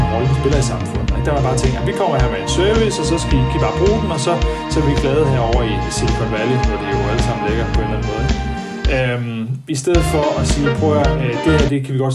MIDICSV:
0, 0, Header, 1, 6, 480
1, 0, Start_track
1, 0, Tempo, 553506
1, 941, Time_signature, 4, 2, 24, 8
1, 10137, End_track
2, 0, Start_track
2, 0, Title_t, "Violin section"
2, 0, Program_c, 0, 48
2, 0, Note_on_c, 0, 68, 83
2, 0, Note_on_c, 0, 80, 102
2, 663, Note_off_c, 0, 80, 0
2, 664, Note_off_c, 0, 68, 0
2, 929, Note_on_c, 0, 70, 71
2, 934, Note_on_c, 0, 82, 80
2, 4754, Note_off_c, 0, 70, 0
2, 4756, Note_off_c, 0, 82, 0
2, 4784, Note_on_c, 0, 68, 77
2, 4785, Note_on_c, 0, 80, 88
2, 6913, Note_off_c, 0, 68, 0
2, 6914, Note_off_c, 0, 80, 0
2, 6954, Note_on_c, 0, 67, 75
2, 6955, Note_on_c, 0, 79, 87
2, 7657, Note_off_c, 0, 67, 0
2, 7658, Note_off_c, 0, 79, 0
2, 8621, Note_on_c, 0, 65, 99
2, 8625, Note_on_c, 0, 77, 116
2, 8725, Note_off_c, 0, 65, 0
2, 8727, Note_off_c, 0, 77, 0
2, 8860, Note_on_c, 0, 63, 86
2, 8860, Note_on_c, 0, 75, 84
2, 8964, Note_off_c, 0, 63, 0
2, 8964, Note_off_c, 0, 75, 0
2, 9823, Note_on_c, 0, 62, 80
2, 9828, Note_on_c, 0, 74, 83
2, 10013, Note_off_c, 0, 62, 0
2, 10016, Note_off_c, 0, 74, 0
2, 10137, End_track
3, 0, Start_track
3, 0, Title_t, "Horn section"
3, 0, Program_c, 1, 61
3, 9226, Note_on_c, 1, 55, 96
3, 9226, Note_on_c, 1, 63, 86
3, 9230, Note_on_c, 1, 58, 100
3, 9230, Note_on_c, 1, 70, 109
3, 9299, Note_off_c, 1, 55, 0
3, 9299, Note_off_c, 1, 63, 0
3, 9302, Note_off_c, 1, 58, 0
3, 9302, Note_off_c, 1, 70, 0
3, 9575, Note_on_c, 1, 58, 92
3, 9575, Note_on_c, 1, 63, 104
3, 9575, Note_on_c, 1, 70, 100
3, 9576, Note_on_c, 1, 55, 99
3, 9657, Note_off_c, 1, 58, 0
3, 9657, Note_off_c, 1, 70, 0
3, 9658, Note_off_c, 1, 63, 0
3, 9659, Note_off_c, 1, 55, 0
3, 9943, Note_on_c, 1, 55, 79
3, 9945, Note_on_c, 1, 58, 88
3, 9945, Note_on_c, 1, 70, 96
3, 9946, Note_on_c, 1, 63, 90
3, 10096, Note_off_c, 1, 55, 0
3, 10098, Note_off_c, 1, 58, 0
3, 10098, Note_off_c, 1, 70, 0
3, 10099, Note_off_c, 1, 63, 0
3, 10137, End_track
4, 0, Start_track
4, 0, Title_t, "String section"
4, 0, Program_c, 2, 48
4, 0, Note_on_c, 2, 50, 81
4, 0, Note_on_c, 2, 56, 74
4, 0, Note_on_c, 2, 58, 68
4, 0, Note_on_c, 2, 65, 81
4, 904, Note_off_c, 2, 56, 0
4, 921, Note_off_c, 2, 58, 0
4, 921, Note_off_c, 2, 65, 0
4, 922, Note_off_c, 2, 50, 0
4, 941, Note_on_c, 2, 51, 66
4, 946, Note_on_c, 2, 62, 59
4, 946, Note_on_c, 2, 65, 76
4, 947, Note_on_c, 2, 58, 71
4, 2853, Note_off_c, 2, 62, 0
4, 2872, Note_on_c, 2, 63, 64
4, 4760, Note_off_c, 2, 51, 0
4, 4763, Note_off_c, 2, 58, 0
4, 4776, Note_off_c, 2, 63, 0
4, 4781, Note_on_c, 2, 58, 68
4, 4783, Note_on_c, 2, 50, 78
4, 4785, Note_on_c, 2, 56, 78
4, 7636, Note_off_c, 2, 58, 0
4, 7637, Note_off_c, 2, 50, 0
4, 7638, Note_off_c, 2, 56, 0
4, 7639, Note_off_c, 2, 65, 0
4, 8624, Note_on_c, 2, 55, 75
4, 8624, Note_on_c, 2, 63, 88
4, 8625, Note_on_c, 2, 62, 81
4, 8626, Note_on_c, 2, 58, 68
4, 10137, Note_off_c, 2, 55, 0
4, 10137, Note_off_c, 2, 58, 0
4, 10137, Note_off_c, 2, 62, 0
4, 10137, Note_off_c, 2, 63, 0
4, 10137, End_track
5, 0, Start_track
5, 0, Title_t, "Fingered electric bass"
5, 0, Program_c, 3, 33
5, 0, Note_on_c, 3, 41, 79
5, 164, Note_off_c, 3, 41, 0
5, 219, Note_on_c, 3, 38, 85
5, 404, Note_off_c, 3, 38, 0
5, 461, Note_on_c, 3, 46, 102
5, 558, Note_off_c, 3, 46, 0
5, 587, Note_on_c, 3, 34, 93
5, 674, Note_off_c, 3, 34, 0
5, 825, Note_on_c, 3, 34, 88
5, 913, Note_off_c, 3, 34, 0
5, 942, Note_on_c, 3, 36, 108
5, 1226, Note_off_c, 3, 36, 0
5, 1307, Note_on_c, 3, 34, 72
5, 1396, Note_off_c, 3, 34, 0
5, 1426, Note_on_c, 3, 36, 76
5, 1610, Note_off_c, 3, 36, 0
5, 2155, Note_on_c, 3, 36, 88
5, 2337, Note_off_c, 3, 36, 0
5, 2394, Note_on_c, 3, 48, 96
5, 2490, Note_off_c, 3, 48, 0
5, 2636, Note_on_c, 3, 36, 92
5, 2732, Note_off_c, 3, 36, 0
5, 2764, Note_on_c, 3, 34, 90
5, 2848, Note_off_c, 3, 34, 0
5, 2876, Note_on_c, 3, 36, 95
5, 3157, Note_off_c, 3, 36, 0
5, 3256, Note_on_c, 3, 39, 72
5, 3336, Note_off_c, 3, 39, 0
5, 3354, Note_on_c, 3, 39, 81
5, 3538, Note_off_c, 3, 39, 0
5, 4087, Note_on_c, 3, 36, 92
5, 4267, Note_off_c, 3, 36, 0
5, 4449, Note_on_c, 3, 34, 80
5, 4533, Note_off_c, 3, 34, 0
5, 4568, Note_on_c, 3, 31, 83
5, 4660, Note_off_c, 3, 31, 0
5, 4695, Note_on_c, 3, 32, 87
5, 4777, Note_off_c, 3, 32, 0
5, 4798, Note_on_c, 3, 34, 114
5, 5080, Note_off_c, 3, 34, 0
5, 5172, Note_on_c, 3, 32, 89
5, 5255, Note_off_c, 3, 32, 0
5, 5278, Note_on_c, 3, 34, 83
5, 5462, Note_off_c, 3, 34, 0
5, 6003, Note_on_c, 3, 34, 98
5, 6184, Note_off_c, 3, 34, 0
5, 6238, Note_on_c, 3, 46, 104
5, 6334, Note_off_c, 3, 46, 0
5, 6486, Note_on_c, 3, 36, 82
5, 6579, Note_off_c, 3, 36, 0
5, 6602, Note_on_c, 3, 32, 87
5, 6688, Note_off_c, 3, 32, 0
5, 6717, Note_on_c, 3, 34, 116
5, 6998, Note_off_c, 3, 34, 0
5, 7091, Note_on_c, 3, 36, 82
5, 7173, Note_off_c, 3, 36, 0
5, 7196, Note_on_c, 3, 36, 86
5, 7379, Note_off_c, 3, 36, 0
5, 8628, Note_on_c, 3, 39, 116
5, 8812, Note_off_c, 3, 39, 0
5, 8999, Note_on_c, 3, 39, 75
5, 9083, Note_off_c, 3, 39, 0
5, 9345, Note_on_c, 3, 43, 82
5, 9528, Note_off_c, 3, 43, 0
5, 9583, Note_on_c, 3, 51, 99
5, 9766, Note_off_c, 3, 51, 0
5, 9951, Note_on_c, 3, 39, 83
5, 10036, Note_off_c, 3, 39, 0
5, 10137, End_track
6, 0, Start_track
6, 0, Title_t, "Drums"
6, 215, Note_on_c, 9, 46, 60
6, 301, Note_off_c, 9, 46, 0
6, 454, Note_on_c, 9, 39, 88
6, 455, Note_on_c, 9, 63, 50
6, 457, Note_on_c, 9, 36, 102
6, 464, Note_on_c, 9, 38, 58
6, 541, Note_off_c, 9, 39, 0
6, 542, Note_off_c, 9, 63, 0
6, 544, Note_off_c, 9, 36, 0
6, 550, Note_off_c, 9, 38, 0
6, 595, Note_on_c, 9, 62, 32
6, 682, Note_off_c, 9, 62, 0
6, 697, Note_on_c, 9, 45, 76
6, 708, Note_on_c, 9, 63, 69
6, 708, Note_on_c, 9, 64, 68
6, 784, Note_off_c, 9, 45, 0
6, 795, Note_off_c, 9, 63, 0
6, 795, Note_off_c, 9, 64, 0
6, 824, Note_on_c, 9, 43, 85
6, 911, Note_off_c, 9, 43, 0
6, 939, Note_on_c, 9, 36, 94
6, 940, Note_on_c, 9, 62, 32
6, 940, Note_on_c, 9, 64, 65
6, 943, Note_on_c, 9, 42, 60
6, 1026, Note_off_c, 9, 36, 0
6, 1027, Note_off_c, 9, 62, 0
6, 1027, Note_off_c, 9, 64, 0
6, 1030, Note_off_c, 9, 42, 0
6, 1072, Note_on_c, 9, 62, 31
6, 1159, Note_off_c, 9, 62, 0
6, 1185, Note_on_c, 9, 46, 65
6, 1271, Note_off_c, 9, 46, 0
6, 1421, Note_on_c, 9, 36, 106
6, 1423, Note_on_c, 9, 62, 33
6, 1424, Note_on_c, 9, 39, 79
6, 1430, Note_on_c, 9, 42, 79
6, 1434, Note_on_c, 9, 38, 106
6, 1508, Note_off_c, 9, 36, 0
6, 1510, Note_off_c, 9, 62, 0
6, 1511, Note_off_c, 9, 39, 0
6, 1516, Note_off_c, 9, 42, 0
6, 1521, Note_off_c, 9, 38, 0
6, 1557, Note_on_c, 9, 63, 72
6, 1643, Note_off_c, 9, 63, 0
6, 1665, Note_on_c, 9, 46, 61
6, 1672, Note_on_c, 9, 64, 57
6, 1752, Note_off_c, 9, 46, 0
6, 1759, Note_off_c, 9, 64, 0
6, 1795, Note_on_c, 9, 63, 66
6, 1882, Note_off_c, 9, 63, 0
6, 1905, Note_on_c, 9, 36, 102
6, 1913, Note_on_c, 9, 42, 75
6, 1991, Note_off_c, 9, 36, 0
6, 2000, Note_off_c, 9, 42, 0
6, 2039, Note_on_c, 9, 62, 37
6, 2126, Note_off_c, 9, 62, 0
6, 2148, Note_on_c, 9, 46, 66
6, 2234, Note_off_c, 9, 46, 0
6, 2384, Note_on_c, 9, 39, 89
6, 2386, Note_on_c, 9, 42, 69
6, 2388, Note_on_c, 9, 63, 60
6, 2389, Note_on_c, 9, 36, 106
6, 2396, Note_on_c, 9, 38, 110
6, 2471, Note_off_c, 9, 39, 0
6, 2473, Note_off_c, 9, 42, 0
6, 2475, Note_off_c, 9, 63, 0
6, 2476, Note_off_c, 9, 36, 0
6, 2483, Note_off_c, 9, 38, 0
6, 2520, Note_on_c, 9, 62, 33
6, 2607, Note_off_c, 9, 62, 0
6, 2634, Note_on_c, 9, 46, 57
6, 2635, Note_on_c, 9, 63, 67
6, 2635, Note_on_c, 9, 64, 71
6, 2720, Note_off_c, 9, 46, 0
6, 2722, Note_off_c, 9, 63, 0
6, 2722, Note_off_c, 9, 64, 0
6, 2868, Note_on_c, 9, 64, 75
6, 2871, Note_on_c, 9, 36, 101
6, 2872, Note_on_c, 9, 42, 60
6, 2955, Note_off_c, 9, 64, 0
6, 2957, Note_off_c, 9, 36, 0
6, 2959, Note_off_c, 9, 42, 0
6, 2997, Note_on_c, 9, 62, 29
6, 3083, Note_off_c, 9, 62, 0
6, 3114, Note_on_c, 9, 46, 69
6, 3201, Note_off_c, 9, 46, 0
6, 3351, Note_on_c, 9, 36, 98
6, 3356, Note_on_c, 9, 39, 79
6, 3357, Note_on_c, 9, 42, 79
6, 3361, Note_on_c, 9, 38, 106
6, 3437, Note_off_c, 9, 36, 0
6, 3443, Note_off_c, 9, 39, 0
6, 3443, Note_off_c, 9, 42, 0
6, 3448, Note_off_c, 9, 38, 0
6, 3478, Note_on_c, 9, 62, 36
6, 3478, Note_on_c, 9, 63, 72
6, 3565, Note_off_c, 9, 62, 0
6, 3565, Note_off_c, 9, 63, 0
6, 3592, Note_on_c, 9, 46, 67
6, 3596, Note_on_c, 9, 64, 62
6, 3678, Note_off_c, 9, 46, 0
6, 3683, Note_off_c, 9, 64, 0
6, 3723, Note_on_c, 9, 63, 69
6, 3810, Note_off_c, 9, 63, 0
6, 3832, Note_on_c, 9, 36, 113
6, 3835, Note_on_c, 9, 42, 74
6, 3842, Note_on_c, 9, 62, 35
6, 3918, Note_off_c, 9, 36, 0
6, 3922, Note_off_c, 9, 42, 0
6, 3929, Note_off_c, 9, 62, 0
6, 3968, Note_on_c, 9, 62, 40
6, 4055, Note_off_c, 9, 62, 0
6, 4071, Note_on_c, 9, 46, 68
6, 4158, Note_off_c, 9, 46, 0
6, 4306, Note_on_c, 9, 63, 56
6, 4309, Note_on_c, 9, 42, 67
6, 4311, Note_on_c, 9, 39, 86
6, 4314, Note_on_c, 9, 36, 114
6, 4319, Note_on_c, 9, 38, 115
6, 4393, Note_off_c, 9, 63, 0
6, 4396, Note_off_c, 9, 42, 0
6, 4398, Note_off_c, 9, 39, 0
6, 4400, Note_off_c, 9, 36, 0
6, 4406, Note_off_c, 9, 38, 0
6, 4558, Note_on_c, 9, 46, 52
6, 4559, Note_on_c, 9, 63, 61
6, 4559, Note_on_c, 9, 64, 71
6, 4644, Note_off_c, 9, 46, 0
6, 4645, Note_off_c, 9, 63, 0
6, 4645, Note_off_c, 9, 64, 0
6, 4789, Note_on_c, 9, 62, 31
6, 4789, Note_on_c, 9, 64, 75
6, 4794, Note_on_c, 9, 36, 103
6, 4796, Note_on_c, 9, 42, 63
6, 4876, Note_off_c, 9, 62, 0
6, 4876, Note_off_c, 9, 64, 0
6, 4881, Note_off_c, 9, 36, 0
6, 4883, Note_off_c, 9, 42, 0
6, 5040, Note_on_c, 9, 46, 68
6, 5127, Note_off_c, 9, 46, 0
6, 5272, Note_on_c, 9, 62, 32
6, 5274, Note_on_c, 9, 36, 102
6, 5274, Note_on_c, 9, 39, 83
6, 5278, Note_on_c, 9, 42, 91
6, 5283, Note_on_c, 9, 38, 110
6, 5359, Note_off_c, 9, 62, 0
6, 5361, Note_off_c, 9, 36, 0
6, 5361, Note_off_c, 9, 39, 0
6, 5365, Note_off_c, 9, 42, 0
6, 5369, Note_off_c, 9, 38, 0
6, 5404, Note_on_c, 9, 63, 75
6, 5491, Note_off_c, 9, 63, 0
6, 5517, Note_on_c, 9, 64, 62
6, 5520, Note_on_c, 9, 46, 59
6, 5604, Note_off_c, 9, 64, 0
6, 5607, Note_off_c, 9, 46, 0
6, 5637, Note_on_c, 9, 63, 66
6, 5724, Note_off_c, 9, 63, 0
6, 5754, Note_on_c, 9, 36, 122
6, 5761, Note_on_c, 9, 42, 75
6, 5841, Note_off_c, 9, 36, 0
6, 5848, Note_off_c, 9, 42, 0
6, 5880, Note_on_c, 9, 62, 45
6, 5967, Note_off_c, 9, 62, 0
6, 5996, Note_on_c, 9, 46, 64
6, 6083, Note_off_c, 9, 46, 0
6, 6227, Note_on_c, 9, 62, 26
6, 6227, Note_on_c, 9, 63, 56
6, 6233, Note_on_c, 9, 42, 74
6, 6234, Note_on_c, 9, 39, 94
6, 6236, Note_on_c, 9, 36, 116
6, 6243, Note_on_c, 9, 38, 115
6, 6314, Note_off_c, 9, 62, 0
6, 6314, Note_off_c, 9, 63, 0
6, 6320, Note_off_c, 9, 42, 0
6, 6321, Note_off_c, 9, 39, 0
6, 6323, Note_off_c, 9, 36, 0
6, 6330, Note_off_c, 9, 38, 0
6, 6361, Note_on_c, 9, 62, 34
6, 6448, Note_off_c, 9, 62, 0
6, 6480, Note_on_c, 9, 46, 59
6, 6480, Note_on_c, 9, 63, 74
6, 6480, Note_on_c, 9, 64, 69
6, 6566, Note_off_c, 9, 63, 0
6, 6566, Note_off_c, 9, 64, 0
6, 6567, Note_off_c, 9, 46, 0
6, 6709, Note_on_c, 9, 64, 82
6, 6714, Note_on_c, 9, 36, 107
6, 6716, Note_on_c, 9, 42, 71
6, 6796, Note_off_c, 9, 64, 0
6, 6801, Note_off_c, 9, 36, 0
6, 6803, Note_off_c, 9, 42, 0
6, 6837, Note_on_c, 9, 62, 33
6, 6923, Note_off_c, 9, 62, 0
6, 6958, Note_on_c, 9, 46, 72
6, 7045, Note_off_c, 9, 46, 0
6, 7187, Note_on_c, 9, 62, 38
6, 7192, Note_on_c, 9, 36, 102
6, 7194, Note_on_c, 9, 39, 84
6, 7200, Note_on_c, 9, 42, 82
6, 7204, Note_on_c, 9, 38, 113
6, 7274, Note_off_c, 9, 62, 0
6, 7279, Note_off_c, 9, 36, 0
6, 7281, Note_off_c, 9, 39, 0
6, 7287, Note_off_c, 9, 42, 0
6, 7291, Note_off_c, 9, 38, 0
6, 7317, Note_on_c, 9, 62, 33
6, 7317, Note_on_c, 9, 63, 67
6, 7403, Note_off_c, 9, 62, 0
6, 7403, Note_off_c, 9, 63, 0
6, 7430, Note_on_c, 9, 64, 74
6, 7433, Note_on_c, 9, 46, 66
6, 7517, Note_off_c, 9, 64, 0
6, 7520, Note_off_c, 9, 46, 0
6, 7553, Note_on_c, 9, 63, 66
6, 7639, Note_off_c, 9, 63, 0
6, 7671, Note_on_c, 9, 49, 88
6, 7672, Note_on_c, 9, 36, 118
6, 7758, Note_off_c, 9, 36, 0
6, 7758, Note_off_c, 9, 49, 0
6, 8622, Note_on_c, 9, 62, 38
6, 8625, Note_on_c, 9, 49, 96
6, 8626, Note_on_c, 9, 36, 123
6, 8709, Note_off_c, 9, 62, 0
6, 8712, Note_off_c, 9, 36, 0
6, 8712, Note_off_c, 9, 49, 0
6, 8747, Note_on_c, 9, 62, 33
6, 8834, Note_off_c, 9, 62, 0
6, 8870, Note_on_c, 9, 46, 74
6, 8957, Note_off_c, 9, 46, 0
6, 8990, Note_on_c, 9, 63, 55
6, 9077, Note_off_c, 9, 63, 0
6, 9095, Note_on_c, 9, 62, 38
6, 9102, Note_on_c, 9, 36, 112
6, 9103, Note_on_c, 9, 39, 82
6, 9107, Note_on_c, 9, 42, 89
6, 9111, Note_on_c, 9, 38, 112
6, 9182, Note_off_c, 9, 62, 0
6, 9189, Note_off_c, 9, 36, 0
6, 9190, Note_off_c, 9, 39, 0
6, 9194, Note_off_c, 9, 42, 0
6, 9198, Note_off_c, 9, 38, 0
6, 9226, Note_on_c, 9, 62, 34
6, 9226, Note_on_c, 9, 63, 74
6, 9313, Note_off_c, 9, 62, 0
6, 9313, Note_off_c, 9, 63, 0
6, 9341, Note_on_c, 9, 46, 61
6, 9341, Note_on_c, 9, 64, 64
6, 9427, Note_off_c, 9, 64, 0
6, 9428, Note_off_c, 9, 46, 0
6, 9465, Note_on_c, 9, 63, 74
6, 9551, Note_off_c, 9, 63, 0
6, 9578, Note_on_c, 9, 36, 115
6, 9583, Note_on_c, 9, 42, 74
6, 9583, Note_on_c, 9, 62, 37
6, 9665, Note_off_c, 9, 36, 0
6, 9669, Note_off_c, 9, 62, 0
6, 9670, Note_off_c, 9, 42, 0
6, 9704, Note_on_c, 9, 62, 43
6, 9791, Note_off_c, 9, 62, 0
6, 9819, Note_on_c, 9, 46, 63
6, 9906, Note_off_c, 9, 46, 0
6, 10050, Note_on_c, 9, 62, 26
6, 10050, Note_on_c, 9, 63, 57
6, 10051, Note_on_c, 9, 42, 63
6, 10053, Note_on_c, 9, 39, 98
6, 10056, Note_on_c, 9, 36, 114
6, 10061, Note_on_c, 9, 38, 119
6, 10137, Note_off_c, 9, 36, 0
6, 10137, Note_off_c, 9, 38, 0
6, 10137, Note_off_c, 9, 39, 0
6, 10137, Note_off_c, 9, 42, 0
6, 10137, Note_off_c, 9, 62, 0
6, 10137, Note_off_c, 9, 63, 0
6, 10137, End_track
0, 0, End_of_file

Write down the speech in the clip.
en rolle, de spiller i samfundet. Ikke? Der har man bare tænkt, at vi kommer her med en service, og så skal I, kan I bare bruge den, og så, så er vi glade herovre i, i Silicon Valley, hvor de jo alle sammen ligger på en eller anden måde, ikke? Øhm, I stedet for at sige, prøv at øh, det her det kan vi godt